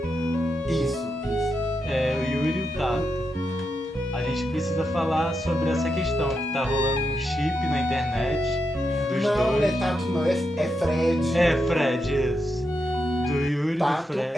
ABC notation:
X:1
M:9/8
L:1/8
Q:3/8=67
K:G#m
V:1 name="Violin"
B c2 e f e d3 | c2 A2 B2 c2 d | c e2 g a g f3 | e2 c2 d2 A2 c |
B c2 e z2 f2 g |]
V:2 name="French horn"
z8 z | z8 z | z8 z | z8 z |
E4 F4- F |]
V:3 name="Vibraphone"
B,2 G B, G2 z B,2 | F2 C2 B B, B B, B | B,2 G B, G2 z B,2 | F2 C2 B B, B, B, B |
B,2 G B, G2 z B,2 |]
V:4 name="Fretless electric bass" clef=bass
E,,2 B,,, z G,,,2 D,,3 | F,,,2 F,, z B,,,2 F,,3 | E,,2 B,,, z G,,,2 D,,3 | F,,,2 C,, z B,,,2 F,,3 |
E,,2 B,,, z G,,,2 D,,3 |]